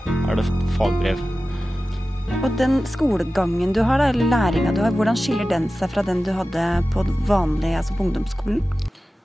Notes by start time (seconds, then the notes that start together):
Already playing: D#6
0.05 F1 F3 A3 D#4 A4 F#5
0.84 F4
1.17 F#1
2.26 A1 A3 D#4 F5
2.31 D#4 F#4
3.76 C2
4.14 B1
4.20 D#4
4.48 A#1 F3 A#4 G#5 C#6
4.54 G#3 C#4 F4
5.31 G#4
6.72 F1 G5
8.59 F#1